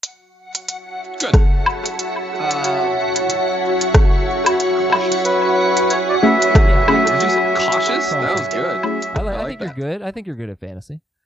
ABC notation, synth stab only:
X:1
M:4/4
L:1/8
Q:"Swing 16ths" 1/4=92
K:F#m
V:1 name="Synth stab"
z8 | z8 | z3 [A,CEG] z [A,CEG] z2 | z3 [A,CEG] z3 [A,CEG] |]